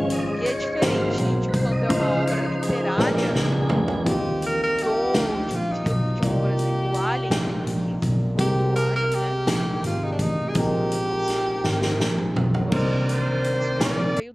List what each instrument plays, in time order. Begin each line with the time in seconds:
Already playing: fingered electric bass G#1, upright piano G#2 G#3 C#4 F4 C#5, tonewheel organ F3 G#3 C#4
0.10 tonewheel organ D#5, closed hi-hat
0.38 tonewheel organ D#5
0.45 tonewheel organ C#5, closed hi-hat
0.81 fingered electric bass G#1, upright piano G#2 A#3 F#4 G#4 C5, tonewheel organ F#3 A#3 C4 F5, snare, closed hi-hat
1.18 fingered electric bass B1, closed hi-hat
1.49 tonewheel organ B4
1.54 fingered electric bass C2, tonewheel organ C5, kick, closed hi-hat
1.71 tonewheel organ D#5
1.88 fingered electric bass C#2, upright piano C#3 C#4 F4 C5 D#5, tonewheel organ F3 D#4 C5 F5, kick, closed hi-hat
2.27 tonewheel organ C#5, closed hi-hat
2.45 tonewheel organ C5
2.63 tonewheel organ G#4, closed hi-hat
2.97 fingered electric bass A#1, upright piano A#2 B3 G#4 A#4 C#5, tonewheel organ G#3 B3 D4 A#4, snare
3.06 upright piano D5
3.17 snare
3.34 fingered electric bass C#2, tonewheel organ G#4, snare
3.52 tonewheel organ G#4, mid tom
3.69 fingered electric bass D2, floor tom
3.88 floor tom
4.04 fingered electric bass D#2, upright piano D#3 C4 F4 G4, french horn section G3 C4 D#4 F4, kick, closed hi-hat
4.08 tenor saxophone G4, upright piano D#5
4.42 closed hi-hat
4.46 tenor saxophone A#4
4.63 tenor saxophone A#4
4.78 closed hi-hat
4.83 tenor saxophone G4
5.14 fingered electric bass D2, snare, closed hi-hat
5.51 fingered electric bass A#1, closed hi-hat
5.55 tenor saxophone F4
5.72 tenor saxophone D#4
5.86 fingered electric bass B1, tenor saxophone D#4, kick, closed hi-hat
6.20 fingered electric bass C2, upright piano C3 A#3 D4 F4, french horn section A#3 D5, kick, closed hi-hat
6.24 upright piano D#4 D5, tenor saxophone G4
6.59 closed hi-hat
6.94 closed hi-hat
7.30 fingered electric bass A#1, snare, closed hi-hat
7.66 fingered electric bass A#1, closed hi-hat
8.02 fingered electric bass B1, kick, closed hi-hat
8.35 upright piano C3 G#3 B3 G4, french horn section C4, kick, closed hi-hat
8.39 fingered electric bass C2, french horn section G#3 G4, tenor saxophone G4, upright piano A#4
8.43 upright piano C4
8.76 tenor saxophone A#4, closed hi-hat
8.96 tenor saxophone A#4
9.11 tenor saxophone G4, closed hi-hat
9.47 fingered electric bass A#1, snare, closed hi-hat
9.83 fingered electric bass G#1, tenor saxophone F4, closed hi-hat
10.04 tenor saxophone D#4
10.12 tenor saxophone D4
10.19 fingered electric bass A1, tenor saxophone D#4, kick, closed hi-hat
10.49 tenor saxophone G#4
10.53 fingered electric bass A#1, upright piano A#2 G#3 C4 D#4, french horn section C4 D#4, kick, closed hi-hat
10.57 tenor saxophone G4, upright piano A#4
10.92 closed hi-hat
11.28 snare, closed hi-hat
11.64 fingered electric bass G#1, snare
11.82 snare
11.99 fingered electric bass A#1, snare
12.18 mid tom
12.35 fingered electric bass B1, floor tom
12.54 floor tom
12.69 fingered electric bass C2, upright piano C3 A#3 D4 D#4, tonewheel organ D3 A#4 D5, french horn section D#3 D5, kick, crash
12.74 tonewheel organ C4, tenor saxophone A#4, upright piano C5
12.79 tonewheel organ D#3
13.09 closed hi-hat
13.13 tenor saxophone C5
13.44 closed hi-hat
13.80 fingered electric bass A#1, tenor saxophone D5, snare, closed hi-hat
14.16 fingered electric bass A#1, closed hi-hat